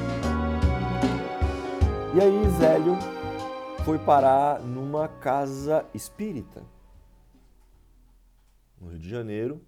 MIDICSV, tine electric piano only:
0, 0, Header, 1, 2, 480
1, 0, Start_track
1, 0, Tempo, 789889
1, 1100, Time_signature, 4, 2, 24, 8
1, 5791, End_track
2, 0, Start_track
2, 0, Title_t, "Tine electric piano"
2, 0, Program_c, 0, 4
2, 0, Control_c, 0, 64, 127
2, 0, Note_on_c, 0, 61, 73
2, 0, Note_on_c, 0, 65, 69
2, 0, Note_on_c, 0, 68, 68
2, 0, Note_on_c, 0, 73, 81
2, 126, Note_off_c, 0, 61, 0
2, 133, Note_on_c, 0, 61, 96
2, 139, Note_on_c, 0, 66, 82
2, 140, Note_off_c, 0, 65, 0
2, 143, Note_off_c, 0, 68, 0
2, 144, Note_on_c, 0, 67, 84
2, 145, Note_off_c, 0, 73, 0
2, 149, Control_c, 0, 64, 0
2, 150, Note_on_c, 0, 71, 102
2, 268, Control_c, 0, 64, 127
2, 776, Note_off_c, 0, 61, 0
2, 779, Note_off_c, 0, 66, 0
2, 782, Note_off_c, 0, 67, 0
2, 784, Note_off_c, 0, 71, 0
2, 855, Note_on_c, 0, 61, 78
2, 862, Note_on_c, 0, 66, 70
2, 867, Note_on_c, 0, 67, 71
2, 874, Note_on_c, 0, 71, 94
2, 1071, Note_off_c, 0, 61, 0
2, 1074, Note_off_c, 0, 66, 0
2, 1077, Note_off_c, 0, 67, 0
2, 1080, Note_off_c, 0, 71, 0
2, 1095, Note_on_c, 0, 60, 74
2, 1101, Note_on_c, 0, 63, 64
2, 1105, Note_on_c, 0, 79, 69
2, 1107, Control_c, 0, 64, 0
2, 1113, Note_on_c, 0, 70, 81
2, 1220, Control_c, 0, 64, 127
2, 1524, Note_off_c, 0, 60, 0
2, 1527, Note_off_c, 0, 63, 0
2, 1529, Note_off_c, 0, 79, 0
2, 1533, Note_off_c, 0, 70, 0
2, 1572, Note_on_c, 0, 60, 74
2, 1578, Note_on_c, 0, 63, 67
2, 1585, Note_on_c, 0, 67, 64
2, 1590, Note_on_c, 0, 70, 81
2, 2426, Note_off_c, 0, 60, 0
2, 2429, Note_off_c, 0, 63, 0
2, 2432, Note_off_c, 0, 67, 0
2, 2435, Note_off_c, 0, 70, 0
2, 2771, Note_on_c, 0, 60, 64
2, 2777, Note_on_c, 0, 63, 60
2, 2783, Note_on_c, 0, 67, 58
2, 2789, Note_on_c, 0, 70, 72
2, 2989, Note_off_c, 0, 60, 0
2, 2992, Note_off_c, 0, 63, 0
2, 2995, Note_off_c, 0, 67, 0
2, 2997, Note_off_c, 0, 70, 0
2, 3010, Note_on_c, 0, 61, 66
2, 3014, Note_on_c, 0, 63, 67
2, 3020, Note_on_c, 0, 66, 64
2, 3027, Control_c, 0, 64, 0
2, 3027, Note_on_c, 0, 69, 78
2, 3153, Control_c, 0, 64, 127
2, 3441, Note_off_c, 0, 61, 0
2, 3443, Note_off_c, 0, 63, 0
2, 3446, Note_off_c, 0, 66, 0
2, 3450, Note_off_c, 0, 69, 0
2, 3490, Note_on_c, 0, 61, 71
2, 3494, Note_on_c, 0, 63, 66
2, 3502, Note_on_c, 0, 66, 64
2, 3509, Note_on_c, 0, 69, 79
2, 4344, Note_off_c, 0, 61, 0
2, 4347, Note_off_c, 0, 63, 0
2, 4350, Note_off_c, 0, 66, 0
2, 4354, Note_off_c, 0, 69, 0
2, 4688, Note_on_c, 0, 61, 69
2, 4692, Note_on_c, 0, 63, 70
2, 4698, Note_on_c, 0, 66, 66
2, 4705, Note_on_c, 0, 69, 85
2, 4907, Note_off_c, 0, 61, 0
2, 4909, Note_off_c, 0, 63, 0
2, 4912, Note_off_c, 0, 66, 0
2, 4915, Note_off_c, 0, 69, 0
2, 4947, Control_c, 0, 64, 0
2, 5791, End_track
0, 0, End_of_file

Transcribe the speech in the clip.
né? E aí Zélio foi parar numa casa espírita. No Rio de Janeiro,